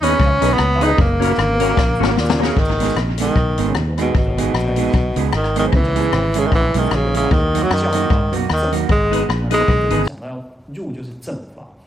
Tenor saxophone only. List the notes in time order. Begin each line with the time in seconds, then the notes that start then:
0.04 C#4
0.53 B3
0.83 D#4
1.01 A#3
2.19 A#2
2.43 C#3
2.60 D#3
3.21 D#3
4.01 B2
4.17 B2
5.36 D#3
5.59 D#3
5.76 E3
6.39 C#3
6.47 D#3
6.55 E3
6.78 D#3
6.95 C#3
7.16 C#3
7.33 D#3
7.63 F#3
7.73 D#3
8.52 D#3
8.91 G#3
9.54 G#3